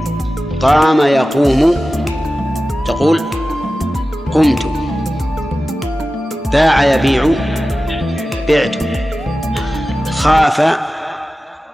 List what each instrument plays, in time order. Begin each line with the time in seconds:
Already playing: fretless electric bass A1, ambient pad B3 D4 F4 D5, bansuri B5
0.06 synth pluck E3, open hi-hat, cabasa
0.20 synth pluck B3, kick, open hi-hat, swell, cabasa
0.37 synth pluck G#4, open hi-hat, cabasa
0.50 fretless electric bass F1, synth pluck E3
0.68 fretless electric bass F1, synth pluck B3, open hi-hat, cabasa
0.82 synth pluck E4, finger snap, open hi-hat, cabasa
0.99 synth pluck D4, cabasa
1.13 synth pluck A3
1.30 synth pluck G#4, open hi-hat, cabasa
1.44 ambient pad A3, synth pluck A3, synth texture D5, bansuri F5, kick, open hi-hat, crash, cabasa
1.62 synth pluck E4, cabasa
1.75 fretless electric bass D2, synth pluck A4
1.93 fretless electric bass D2, synth pluck A3, open hi-hat, high conga, cabasa
2.07 synth pluck E4, bansuri A5, finger snap, kick, open hi-hat, cabasa
2.25 synth pluck D4, muted conga, cabasa
2.37 fretless electric bass C2, synth pluck A3, high conga, low conga
2.49 ambient pad A4
2.55 synth pluck A3, open hi-hat, cabasa
2.69 synth pluck G#4, bansuri A#5, kick, open hi-hat, cabasa
2.82 bansuri B5
2.87 synth pluck E4, cabasa
3.01 fretless electric bass G#2, synth pluck E3
3.18 synth pluck A3, open hi-hat, cabasa
3.32 synth pluck E4, bansuri C6, finger snap, kick, open hi-hat, cabasa
3.50 synth pluck D4, cabasa
3.63 synth pluck A3, low conga
3.80 fretless electric bass F2, synth pluck A3, open hi-hat, high conga, cabasa
3.94 synth pluck C4, bansuri B5, kick, open hi-hat, cabasa
4.12 synth pluck G#4, cabasa
4.26 fretless electric bass D2, synth pluck E3, bansuri A5
4.34 bansuri B5
4.41 fretless electric bass D2, synth pluck A3, bansuri A5, open hi-hat, high conga, cabasa
4.57 synth pluck E4, finger snap, kick, open hi-hat, cabasa
4.74 synth pluck D4, muted conga, cabasa
4.88 fretless electric bass C2, synth pluck A3, bansuri G#5, high conga, low conga
5.06 synth pluck E3, open hi-hat, cabasa
5.20 synth pluck C4, bansuri A5, kick, open hi-hat, cabasa
5.37 synth pluck G#4, cabasa
5.51 fretless electric bass D2, synth pluck E3, muted conga, high conga
5.68 synth pluck C4, open hi-hat, low conga, cabasa
5.82 synth pluck E4, bansuri F5, finger snap, kick, open hi-hat, cabasa
6.00 synth pluck D4, muted conga, high conga, cabasa
6.14 synth pluck A3
6.31 synth pluck G#4, open hi-hat, muted conga, cabasa
6.45 synth pluck A3, ambient pad C4, bansuri A5, kick, open hi-hat, cabasa
6.62 synth pluck E4, cabasa
6.68 ambient pad E3
6.76 fretless electric bass C2, synth pluck A4
6.93 fretless electric bass C2, synth pluck A3, open hi-hat, high conga, cabasa
7.07 synth pluck E4, bansuri E5, finger snap, kick, open hi-hat, cabasa
7.25 synth pluck D4, muted conga, cabasa
7.38 fretless electric bass C2, synth pluck A3, high conga, low conga
7.56 synth pluck A3, open hi-hat, cabasa
7.70 synth pluck G#4, bansuri F5, kick, open hi-hat, cabasa
7.87 synth pluck E4, cabasa
8.01 fretless electric bass E2, synth pluck E3, bansuri E5
8.18 synth pluck A3, open hi-hat, cabasa
8.32 synth pluck E4, finger snap, kick, open hi-hat, cabasa
8.49 synth pluck D4, cabasa
8.63 synth pluck A3, bansuri E5, low conga
8.80 fretless electric bass E2, synth pluck A3, open hi-hat, high conga, cabasa
8.94 synth pluck C4, kick, open hi-hat, cabasa
9.12 synth pluck G#4, cabasa
9.26 fretless electric bass C2, synth pluck E3, bansuri G#5
9.43 fretless electric bass C2, synth pluck A3, open hi-hat, high conga, cabasa
9.57 synth pluck E4, finger snap, kick, open hi-hat, cabasa
9.74 synth pluck D4, muted conga, cabasa
9.88 fretless electric bass C2, synth pluck A3, bansuri A5, high conga, low conga
10.05 synth pluck E3, open hi-hat, cabasa
10.19 synth pluck C4, bansuri B5, kick, open hi-hat, cabasa
10.36 synth pluck G#4, cabasa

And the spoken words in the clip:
قام يقوم تقول قمت. باع يبيع بعت. خاف